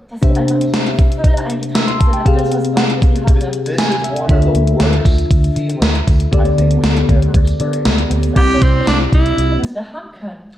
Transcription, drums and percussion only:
0.23 kick loud
0.23 closed hi-hat medium
0.35 closed hi-hat soft
0.48 closed hi-hat medium
0.61 closed hi-hat soft
0.74 snare medium
0.74 closed hi-hat medium
0.86 closed hi-hat soft
0.99 kick medium
0.99 closed hi-hat soft
1.12 closed hi-hat soft
1.24 kick medium
1.24 closed hi-hat medium
1.37 closed hi-hat soft
1.50 closed hi-hat medium
1.63 closed hi-hat soft
1.75 snare medium
1.75 closed hi-hat medium
1.88 closed hi-hat soft
2.01 kick medium
2.01 closed hi-hat medium
2.13 closed hi-hat soft
2.26 kick loud
2.26 closed hi-hat medium
2.39 closed hi-hat soft
2.52 closed hi-hat medium
2.65 closed hi-hat soft
2.77 snare medium
2.77 closed hi-hat medium
2.90 closed hi-hat soft
3.02 kick medium
3.02 closed hi-hat medium
3.16 closed hi-hat soft
3.27 kick medium
3.27 closed hi-hat medium
3.41 closed hi-hat soft
3.53 closed hi-hat medium
3.66 closed hi-hat soft
3.78 snare medium
3.78 closed hi-hat medium
3.92 closed hi-hat soft
4.04 closed hi-hat medium
4.16 closed hi-hat soft
4.29 kick loud
4.29 closed hi-hat medium
4.42 closed hi-hat soft
4.55 closed hi-hat medium
4.67 closed hi-hat medium
4.80 snare medium
4.80 closed hi-hat medium
4.93 closed hi-hat soft
5.05 kick medium
5.05 closed hi-hat medium
5.18 closed hi-hat soft
5.31 kick medium
5.31 closed hi-hat medium
5.44 closed hi-hat medium
5.56 closed hi-hat medium
5.70 closed hi-hat soft
5.82 snare loud
5.82 closed hi-hat medium
5.95 closed hi-hat soft
6.07 kick medium
6.07 closed hi-hat medium
6.20 closed hi-hat soft
6.33 kick loud
6.33 closed hi-hat medium
6.45 closed hi-hat soft
6.58 closed hi-hat medium
6.71 closed hi-hat soft
6.84 snare medium
6.84 closed hi-hat medium
6.97 closed hi-hat soft
7.09 kick medium
7.09 closed hi-hat soft
7.22 closed hi-hat soft
7.34 kick medium
7.34 closed hi-hat medium
7.47 closed hi-hat medium
7.60 closed hi-hat medium
7.73 closed hi-hat medium
7.85 snare loud
7.85 closed hi-hat medium
7.98 closed hi-hat soft
8.11 closed hi-hat medium
8.23 closed hi-hat soft
8.36 kick loud
8.36 closed hi-hat medium
8.36 crash medium
8.62 kick medium
8.62 closed hi-hat medium
8.87 snare loud
8.87 closed hi-hat medium
9.12 kick medium
9.12 closed hi-hat medium
9.26 closed hi-hat soft
9.38 closed hi-hat medium

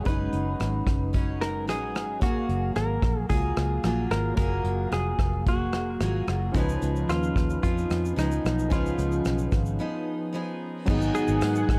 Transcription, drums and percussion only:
0.06 kick loud
0.06 closed hi-hat medium
0.33 closed hi-hat soft
0.60 cross-stick medium
0.60 closed hi-hat medium
0.87 kick medium
0.87 cross-stick medium
0.87 closed hi-hat medium
1.14 kick medium
1.14 closed hi-hat medium
1.41 cross-stick medium
1.41 closed hi-hat medium
1.69 cross-stick medium
1.69 closed hi-hat medium
1.95 cross-stick medium
1.95 closed hi-hat soft
2.22 kick loud
2.22 closed hi-hat medium
2.49 closed hi-hat soft
2.76 cross-stick medium
2.76 closed hi-hat medium
3.02 kick medium
3.02 cross-stick medium
3.02 closed hi-hat medium
3.30 kick medium
3.30 closed hi-hat medium
3.57 cross-stick medium
3.57 closed hi-hat soft
3.84 cross-stick medium
3.84 closed hi-hat medium
4.11 cross-stick medium
4.11 closed hi-hat soft
4.37 kick loud
4.37 closed hi-hat medium
4.65 closed hi-hat soft
4.92 cross-stick medium
4.92 closed hi-hat medium
5.19 kick medium
5.19 cross-stick medium
5.19 closed hi-hat medium
5.46 kick medium
5.46 closed hi-hat medium
5.73 cross-stick medium
5.73 closed hi-hat soft
6.00 cross-stick medium
6.00 closed hi-hat medium
6.28 cross-stick medium
6.28 closed hi-hat soft
6.55 kick loud
6.55 closed hi-hat medium
6.55 shaker medium
6.69 shaker medium
6.82 closed hi-hat soft
6.82 shaker soft
6.96 shaker soft
7.10 cross-stick medium
7.10 closed hi-hat medium
7.10 shaker medium
7.23 shaker soft
7.36 kick medium
7.36 cross-stick medium
7.36 closed hi-hat soft
7.36 shaker medium
7.50 shaker soft
7.64 kick medium
7.64 closed hi-hat medium
7.64 shaker medium
7.78 shaker medium
7.91 cross-stick medium
7.91 closed hi-hat soft
7.91 shaker soft
8.05 shaker soft
8.19 cross-stick medium
8.19 closed hi-hat medium
8.19 shaker medium
8.31 shaker medium
8.46 cross-stick medium
8.46 closed hi-hat soft
8.46 shaker soft
8.59 shaker medium
8.72 kick loud
8.72 closed hi-hat medium
8.72 shaker medium
8.86 shaker medium
8.99 closed hi-hat soft
8.99 shaker soft
9.12 shaker soft
9.25 cross-stick medium
9.25 closed hi-hat medium
9.25 shaker medium
9.38 shaker soft
9.52 kick medium
9.52 cross-stick medium
9.52 closed hi-hat medium
9.52 shaker medium
9.66 shaker soft
10.88 kick loud
10.88 crash loud
11.02 shaker medium
11.15 closed hi-hat soft
11.15 shaker medium
11.28 shaker soft
11.41 cross-stick medium
11.41 closed hi-hat medium
11.41 tambourine medium
11.41 shaker medium
11.55 shaker medium
11.69 kick loud
11.69 cross-stick medium
11.69 closed hi-hat medium
11.69 shaker medium

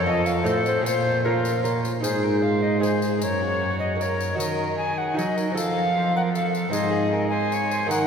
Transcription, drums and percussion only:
0.26 tambourine medium
0.46 tambourine soft
0.66 tambourine soft
0.86 tambourine medium
1.45 tambourine medium
1.65 tambourine soft
1.85 tambourine soft
2.04 tambourine medium
2.83 tambourine soft
3.02 tambourine soft
3.22 tambourine medium
4.01 tambourine soft
4.21 tambourine soft
4.40 tambourine medium
5.19 tambourine soft
5.38 tambourine soft
5.57 tambourine medium
6.35 tambourine soft
6.55 tambourine soft
6.73 tambourine medium
7.52 tambourine soft
7.71 tambourine soft
7.91 tambourine medium

